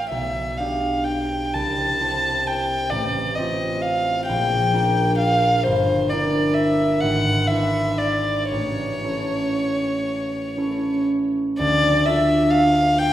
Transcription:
Already playing: harp A1 E4 A4 C#5
0.10 harp B1, violin E5
0.58 harp D4 G4 D5, violin F5
1.05 violin G5
1.54 harp C2, violin A5
2.00 harp E4 G4 C5
2.47 violin G5
2.90 harp A1, violin D5
3.36 harp C4 F4 C5, violin D#5
3.82 violin F5
4.26 harp A#1, violin G5
4.73 harp D4 F4 A#4
5.18 violin F5
5.64 harp G1, violin C5
6.10 harp D4 E4 A#4, violin D5
6.54 violin E5
7.01 harp G#1, violin F#5
7.48 harp D4 E4 B4, violin E5
7.98 violin D5
8.50 harp A1, violin C#5
9.04 harp C#4 E4 A4
10.57 harp C#4 E4 A4
11.59 harp D2, violin D5
12.06 harp D4 F4 A4, violin E5
12.50 violin F5
12.98 violin G5

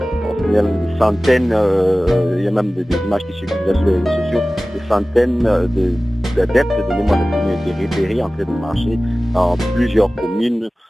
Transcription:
Already playing: upright piano G#3 C4 D4 D#4 F4 G4 C5 D5 D#5 F5 G5
0.01 upright piano A#4
0.12 upright bass D2
0.22 upright piano A4
0.37 upright bass E2, upright piano G#3 B3, brush sweep
0.43 upright piano D4 G#4
0.47 upright piano F#4
0.64 upright piano E4
1.24 snare, hi-hat pedal
2.07 upright bass B2, upright piano D5, brush sweep, snare
2.90 upright bass E2, upright piano B4, snare, hi-hat pedal
3.47 upright piano C#5, snare
3.70 upright bass D#2, upright piano G3 A#3, brush sweep
3.78 upright piano D4 F4
4.06 upright piano D#5
4.35 upright piano D5
4.57 upright bass D2, snare, hi-hat pedal
5.40 upright bass A#1, brush sweep
6.24 snare, hi-hat pedal
6.49 upright piano A#4
6.70 upright piano D5
6.90 upright piano F5
7.07 upright bass D#2, upright piano G3 A#3 D4 F4, brush sweep, snare
7.13 upright piano G5
7.32 upright piano D5
7.91 snare, hi-hat pedal
8.47 upright piano A#3 C4 D4
8.73 upright bass A#1, brush sweep
9.59 upright piano C5, snare, hi-hat pedal
10.15 upright piano A#4, muted upright bass stroke

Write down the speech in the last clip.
On signale des centaines, il y a même des, images qui circulent sur les réseaux sociaux, des centaines de adeptes de Némois ont été repérés en train de marcher dans plusieurs communes,